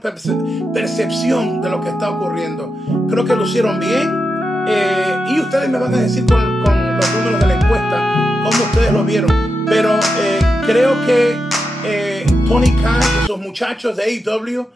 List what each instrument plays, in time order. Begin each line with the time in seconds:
0.25 synth keys E3 A3 B3
0.30 synth keys C#4 G#5, alto saxophone A4
0.60 alto saxophone F#4
0.67 alto saxophone E4
1.42 alto saxophone F#4
1.62 alto saxophone G#4
2.87 synth keys D3 F#3 A3
2.93 synth keys C#4 F#4
3.30 alto saxophone A4
3.68 alto saxophone E4
4.42 alto saxophone F#4
5.87 synth keys B2 F#3 A3
5.93 synth keys B3 F#4
6.29 alto saxophone A4, kick
6.66 alto saxophone E4, kick
7.03 clap
7.41 alto saxophone F#4, kick
7.61 alto saxophone G#4, kick
8.14 synth keys D#3 F#3 A3 B3 F#4
8.53 clap
8.73 kick
8.87 synth keys D3 F#3 A3
8.93 synth keys B3 E4
9.28 alto saxophone A4, kick
9.67 alto saxophone E4
10.03 clap
10.41 alto saxophone E4, kick
10.62 alto saxophone D4
11.53 clap
12.24 synth keys C#3 E3 A3, string section B4 G#5 A5 C#6, kick, closed hi-hat
12.28 808-style bass A1, synth keys B3 E4
12.66 808-style bass A1, kick, closed hi-hat
13.03 alto saxophone B4, clap, closed hi-hat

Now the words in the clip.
perce- percepción de lo que está ocurriendo. Creo que lucieron bien. eh, y ustedes me van a decir con, con los números de la encuesta cómo ustedes lo vieron. Pero eh, creo que eh, Tony Khan y sus muchachos de AEW, uh,